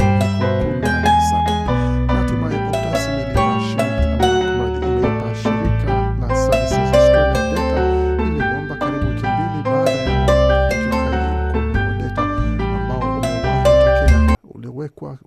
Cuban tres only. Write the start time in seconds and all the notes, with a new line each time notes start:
0.00 C5
0.21 E5
0.85 G5
1.06 G#5
1.48 G#5
2.73 E5
2.95 E5
3.37 C#5
3.79 E5
4.23 F#5
6.52 E5
6.93 D5
7.35 C5
7.56 A4
9.86 E5
10.28 D5
10.71 C5
10.92 A4
13.23 E5
13.65 D5
14.08 C5
14.28 A4